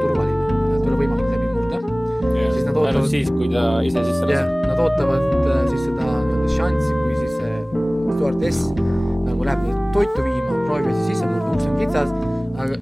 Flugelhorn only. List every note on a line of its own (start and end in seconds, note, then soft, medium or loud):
0.00 0.16 C5 loud
0.15 0.79 A4 loud
0.79 0.86 A4 medium
0.84 1.20 A#4 medium
1.19 1.55 C5 medium
1.54 1.82 A#4 medium
1.83 1.90 G#4 medium
1.88 2.22 A4 medium
2.22 2.87 C5 medium
3.96 4.33 D5 loud
4.31 5.02 D#5 medium
5.00 5.71 C#5 loud
5.69 6.06 A#4 medium
6.04 8.10 C5 medium
9.47 9.69 F4 medium
9.68 10.03 G4 medium
10.02 10.18 A4 loud
10.17 10.53 C5 loud
10.51 10.73 A#4 loud
10.72 10.87 A4 medium
10.85 11.22 G4 medium
11.20 11.42 F4 medium
11.40 11.56 E4 medium
11.55 11.91 D4 medium
11.89 12.11 F4 medium
12.10 12.43 E4 medium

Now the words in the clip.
turvaline, sealt ei ole võimalik läbi murda. Siis nad ootavad- siis, kui ta ise sisse laseb., nad ootavad äh, siis seda nii-öelda šanssi, kui siis see stjuardess nagu läheb neid toitu viima, proovivad siis sisse murda, uks on kitsas, aga,